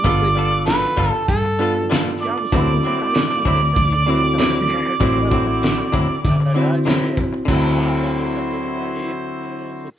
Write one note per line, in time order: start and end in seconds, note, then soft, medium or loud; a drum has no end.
0.00 0.20 F4 medium
0.00 0.66 D5 loud
0.04 0.84 G1 loud
0.04 0.24 G3 medium
0.04 1.20 B3 medium
0.04 0.24 B3 medium
0.04 1.20 D4 medium
0.04 1.20 F4 medium
0.04 0.24 F4 medium
0.04 0.20 A4 medium
0.04 1.20 A4 medium
0.04 0.25 A4 medium
0.04 0.21 B4 medium
0.04 kick loud
0.04 closed hi-hat soft
0.34 0.52 G3 medium
0.34 0.52 B3 medium
0.34 0.97 F4 medium
0.34 0.51 F4 medium
0.34 0.97 A4 medium
0.34 0.98 B4 medium
0.39 0.50 A4 medium
0.51 muted clean electric guitar stroke soft
0.66 1.11 B4 loud
0.66 muted clean electric guitar stroke soft
0.66 snare loud
0.66 closed hi-hat medium
0.82 muted clean electric guitar stroke soft
0.97 1.11 G1 medium
0.97 1.13 G3 medium
0.97 1.14 B3 medium
0.97 1.13 F4 medium
0.97 1.12 A4 medium
0.97 kick medium
1.11 1.25 A4 loud
1.11 muted clean electric guitar stroke soft
1.28 2.34 G2 medium
1.28 1.87 A4 medium
1.28 kick loud
1.28 closed hi-hat medium
1.44 muted clean electric guitar stroke soft
1.59 1.75 G3 medium
1.59 2.46 B3 medium
1.59 1.76 B3 medium
1.59 2.46 D4 medium
1.59 2.46 F4 medium
1.59 1.75 F4 medium
1.59 2.47 A4 medium
1.59 1.74 A4 medium
1.75 muted clean electric guitar stroke soft
1.90 2.09 G3 medium
1.90 2.10 B3 medium
1.90 2.10 F4 medium
1.90 2.10 A4 medium
1.90 snare loud
1.90 closed hi-hat medium
2.21 6.82 D5 loud
2.21 muted clean electric guitar stroke soft
2.38 muted clean electric guitar stroke soft
2.52 2.79 D2 loud
2.52 2.72 D3 medium
2.52 2.72 F#3 medium
2.52 3.68 C4 medium
2.52 2.72 C4 medium
2.52 2.68 E4 medium
2.52 3.68 E4 medium
2.52 2.73 E4 medium
2.52 2.69 F#4 medium
2.52 3.68 F#4 medium
2.52 3.69 A4 medium
2.52 2.69 C5 medium
2.52 kick loud
2.52 closed hi-hat medium
2.83 3.00 D3 medium
2.83 3.00 F#3 medium
2.83 3.00 C4 medium
2.83 3.45 E4 medium
2.83 3.46 F#4 medium
2.83 3.46 C5 medium
2.87 2.99 E4 medium
3.00 muted clean electric guitar stroke soft
3.14 muted clean electric guitar stroke soft
3.14 snare loud
3.14 closed hi-hat medium
3.31 muted clean electric guitar stroke medium
3.45 3.72 D2 medium
3.45 3.62 D3 medium
3.45 3.62 F#3 medium
3.45 3.61 C4 loud
3.45 3.60 E4 loud
3.45 kick medium
3.61 muted clean electric guitar stroke soft
3.76 4.82 D2 loud
3.76 kick loud
3.76 closed hi-hat medium
3.92 muted clean electric guitar stroke medium
4.06 4.23 D3 medium
4.06 4.24 F#3 medium
4.06 4.94 C4 medium
4.06 4.23 C4 medium
4.06 4.94 E4 medium
4.06 4.22 E4 medium
4.06 4.94 F#4 medium
4.06 4.94 A4 medium
4.23 muted clean electric guitar stroke soft
4.38 4.57 D3 medium
4.38 4.58 F#3 medium
4.38 4.58 C4 medium
4.38 4.59 E4 medium
4.38 snare loud
4.38 closed hi-hat medium
4.69 muted clean electric guitar stroke soft
4.85 muted clean electric guitar stroke soft
5.00 5.80 A1 loud
5.00 5.19 D3 medium
5.00 5.20 F#3 loud
5.00 6.15 C4 medium
5.00 5.20 C4 loud
5.00 5.16 E4 medium
5.00 6.16 E4 medium
5.00 5.20 E4 medium
5.00 6.16 F#4 medium
5.00 5.17 F#4 medium
5.00 6.16 A4 medium
5.00 5.17 C5 loud
5.00 kick medium
5.00 closed hi-hat medium
5.30 5.47 D3 medium
5.30 5.48 F#3 medium
5.30 5.47 C4 medium
5.30 5.93 E4 medium
5.30 5.46 E4 medium
5.30 5.93 F#4 medium
5.30 5.94 C5 loud
5.30 kick medium
5.47 muted clean electric guitar stroke soft
5.62 muted clean electric guitar stroke soft
5.62 snare loud
5.62 closed hi-hat medium
5.78 muted clean electric guitar stroke medium
5.92 6.07 D2 medium
5.92 6.09 D3 medium
5.92 6.09 F#3 medium
5.92 6.08 C4 medium
5.92 6.08 E4 medium
5.92 kick medium
6.10 muted fingered electric bass stroke soft
6.25 7.30 D3 loud
6.25 kick loud
6.25 closed hi-hat medium
6.40 muted clean electric guitar stroke soft
6.54 6.71 D3 medium
6.54 6.72 F#3 medium
6.54 7.42 C4 medium
6.54 6.71 C4 medium
6.54 7.42 E4 medium
6.54 6.70 E4 medium
6.54 7.42 F#4 medium
6.54 7.43 C5 medium
6.71 muted clean electric guitar stroke soft
6.86 7.05 D3 medium
6.86 7.05 F#3 medium
6.86 7.06 C4 medium
6.86 7.06 E4 medium
6.86 snare loud
6.86 closed hi-hat medium
7.17 muted clean electric guitar stroke soft
7.17 kick medium
7.33 muted clean electric guitar stroke soft
7.45 9.90 D2 medium
7.45 9.90 D3 medium
7.45 9.90 F#3 medium
7.45 9.90 C4 medium
7.45 9.90 E4 medium
7.45 9.90 F#4 medium
7.45 9.90 C5 loud
7.45 kick loud
7.45 crash medium
7.50 9.90 C4 medium
7.50 9.90 E4 loud
7.50 9.90 F#4 medium
7.50 9.90 A4 medium